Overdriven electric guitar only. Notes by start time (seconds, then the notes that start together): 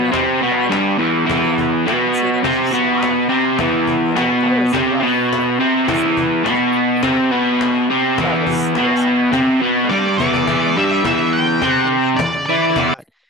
Already playing: B2 B3
0.12 C3 C4
0.41 B2 B3
0.69 G2 G3
0.98 E2 E3
1.25 E2 E3
1.86 B2 B3
2.43 C3 C4
2.72 B2 B3
3.29 C3 C4
3.58 E2 E3
4.16 B2 B3
4.73 C3 C4
5.01 B2 B3
5.60 C3 C4
5.87 E2 E3
6.43 B2 B3
7.03 C3 C4
7.32 B2 B3
7.90 C3 C4
8.19 E2 E3
8.75 B2 B3
9.32 C3 C4
9.61 B2 B3
9.90 G2 G3
10.19 E2 E3
10.48 E2 E3
10.77 G2 G3
11.04 E2 E3
11.61 C3 C4
12.19 E2
12.49 E3 E4
12.77 E2 E3